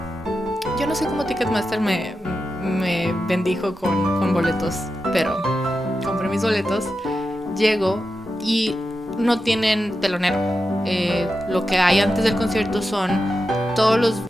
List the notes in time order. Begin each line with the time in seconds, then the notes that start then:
Already playing: E2 C#5 C#6
0.25 G3 A3 E4 A4 A5
0.46 A4 A5
0.65 D2 B4 B5
0.87 A4 A5
1.05 F#3 A3 C4 G4 G5
1.26 F#4 F#5
1.45 A2 A4 F#5 A5
1.85 F#3 A3 C4
2.25 D2
2.65 F#3 A3 C4
3.05 A2
3.45 F#3 A3 C4
3.84 G2 B4 B5
4.04 D5 D6
4.25 G3 B3
4.44 F#5 F#6
4.64 D2
5.04 G3 B3 E5 E6
5.25 D5 D6
5.44 C3 C5 C6
5.64 E5 E6
5.85 G3 C4 E4
6.05 D5 D6
6.25 G2
6.65 G3 C4 E4 C5 C6
6.86 B4 B5
7.05 D3 A4 F#5 A5
7.46 F#3 A3 D4
7.86 A2
8.26 F#3 A3 D4
8.67 D3
9.07 F#3 A3 D4
9.48 A2
9.89 F#3 A3 D4
10.29 G2 B4 D5 F#5
10.48 E5
10.69 G3 B3 D4
11.09 D2 G4 B4 D5
11.29 E5
11.49 G3 B3 D4
11.70 F#5
11.89 G1 G2 B4 D5 G5
12.09 E5
12.29 D1 D2
12.49 F#5
12.69 G3 B3 D4
13.09 G1 G2 G5
13.30 F#5
13.49 B2 B4 D5 G5
13.69 A5
13.89 G3 D4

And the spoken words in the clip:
Yo no sé cómo Ticketmaster me, me bendijo con, con boletos, pero compré mis boletos. Llego y no tienen telonero. Eh, lo que hay antes del concierto son todos los.